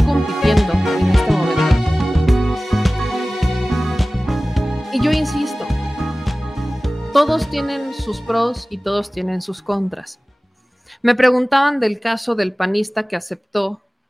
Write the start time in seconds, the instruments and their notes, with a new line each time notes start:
Already playing: violin section G#5
0.00 fingered electric bass D#2, string section D#3 C#4 F#4, violin section G#4, muted clean electric guitar stroke, kick
0.14 clean electric guitar C#4 F#4 A#4
0.28 clean electric guitar C#4 F#4 A#4, open hi-hat
0.41 fingered electric bass D#2, horn section A#3 C#4 F#4 C#5, muted clean electric guitar stroke
0.57 kick, snare, clap, closed hi-hat
0.70 fingered electric bass F#2, muted clean electric guitar stroke
0.84 horn section F#3 A#3 D#4 A#4, clean electric guitar C#4 F#4 A#4, open hi-hat
0.99 fingered electric bass F#2, muted clean electric guitar stroke
1.12 horn section F#3 A#3 D#4 A#4, violin section F#4 F#5, muted clean electric guitar stroke, kick, snare
1.28 fingered electric bass D#3, muted clean electric guitar stroke, snare
1.42 clean electric guitar C#4 F#4 A#4, high tom
1.56 fingered electric bass D#3, horn section F#3 A#3 D#4 A#4, clean electric guitar C#4 F#4 A#4, high tom
1.71 fingered electric bass A#2, kick, mid tom
1.85 fingered electric bass D#2, muted clean electric guitar stroke, mid tom
1.99 clean electric guitar C#4 F#4 A#4, floor tom
2.14 fingered electric bass D#2, clean electric guitar C#4 F#4 A#4, floor tom
2.27 fingered electric bass G#1, string section G#3 F#4 B4, clean electric guitar B3 F#4 G#4, violin section F#4 F#5, kick, closed hi-hat
2.57 open hi-hat
2.70 fingered electric bass G#2, clean electric guitar B3 F#4 G#4
2.85 fingered electric bass G#1, kick, snare, clap, closed hi-hat
2.99 clean electric guitar B3 F#4 G#4
3.12 clean electric guitar B3 F#4 G#4, open hi-hat
3.27 muted clean electric guitar stroke
3.41 fingered electric bass B1, muted clean electric guitar stroke, kick, closed hi-hat
3.55 muted clean electric guitar stroke
3.69 fingered electric bass D#2, clean electric guitar B3 F#4 G#4, open hi-hat
3.84 clean electric guitar B3 F#4 G#4
3.99 kick, snare, clap, closed hi-hat
4.12 fingered electric bass B1, muted clean electric guitar stroke
4.27 fingered electric bass B1, string section G#3 B3 D#4, clean electric guitar C#4 D#4 G#4, violin section G#4 G#5, snare, open hi-hat
4.43 fingered electric bass A#1
4.56 fingered electric bass B1, clean electric guitar C#4 D#4 G#4, kick, closed hi-hat
4.84 muted clean electric guitar stroke, open hi-hat
4.99 fingered electric bass B2, clean electric guitar C#4 D#4 G#4
5.13 fingered electric bass B1, kick, snare, clap, closed hi-hat
5.27 clean electric guitar C#4 D#4 G#4
5.41 clean electric guitar C#4 D#4 G#4, open hi-hat
5.57 muted clean electric guitar stroke
5.69 fingered electric bass C#2, muted clean electric guitar stroke, kick, closed hi-hat
5.84 muted clean electric guitar stroke
5.98 fingered electric bass D#2, clean electric guitar C#4 D#4 G#4, open hi-hat
6.12 clean electric guitar C#4 D#4 G#4
6.26 fingered electric bass B1, muted clean electric guitar stroke, kick, snare, clap, closed hi-hat
6.42 clean electric guitar C#4 D#4 G#4
6.55 fingered electric bass B1, clean electric guitar C#4 D#4 G#4, snare, open hi-hat
6.71 muted clean electric guitar stroke
6.83 fingered electric bass A#1, string section A#3 D4, clean electric guitar D4 G#4 A#4, violin section A#4 A#5, kick, closed hi-hat
7.13 muted clean electric guitar stroke, open hi-hat
7.27 fingered electric bass A#2, clean electric guitar D4 G#4 A#4
7.41 fingered electric bass C#2, kick, snare, clap, closed hi-hat
7.57 clean electric guitar D4 G#4 A#4
7.70 clean electric guitar D4 G#4 A#4, open hi-hat
7.86 muted clean electric guitar stroke
7.99 muted clean electric guitar stroke, kick, closed hi-hat
8.13 fingered electric bass A#1, muted clean electric guitar stroke
8.26 fingered electric bass A#2, clean electric guitar D4 G#4 A#4, open hi-hat
8.43 clean electric guitar D4 G#4
8.56 kick, snare, clap, closed hi-hat
8.71 fingered electric bass F#2, muted clean electric guitar stroke
8.85 fingered electric bass B1, clean electric guitar D4 G#4 A#4, open hi-hat
9.00 fingered electric bass C#2
9.13 fingered electric bass D#2, string section D#3 C#4 F#4, clean electric guitar C#4 F#4 A#4, violin section G#4 G#5, kick, closed hi-hat
9.42 muted clean electric guitar stroke, open hi-hat
9.56 fingered electric bass D#3, clean electric guitar C#4 F#4 A#4
9.71 fingered electric bass D#2, kick, snare, clap, closed hi-hat
9.83 clean electric guitar C#4 F#4 A#4
9.98 clean electric guitar C#4 F#4 A#4, open hi-hat
10.12 muted clean electric guitar stroke
10.26 horn section F#3 A#3 D#4 A#4, violin section F#4 F#5, muted clean electric guitar stroke, kick, snare
10.43 fingered electric bass F#2, muted clean electric guitar stroke, snare
10.56 fingered electric bass A#2, clean electric guitar C#4 F#4 A#4, snare
10.70 fingered electric bass F#2, horn section F#3 A#3 D#4 A#4, clean electric guitar C#4 F#4 A#4, snare
10.85 clean electric guitar C#4 F#4 A#4, kick, snare
10.99 fingered electric bass F#2, horn section F#3 A#3 D#4 A#4, muted clean electric guitar stroke, snare
11.14 fingered electric bass D#2, muted clean electric guitar stroke, snare
11.28 fingered electric bass C#2, clean electric guitar C#4 F#4 A#4, snare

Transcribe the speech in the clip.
compitiendo en este momento, y yo insisto, todos tienen sus pros y todos tienen sus contras. Me preguntaban del caso del panista que aceptó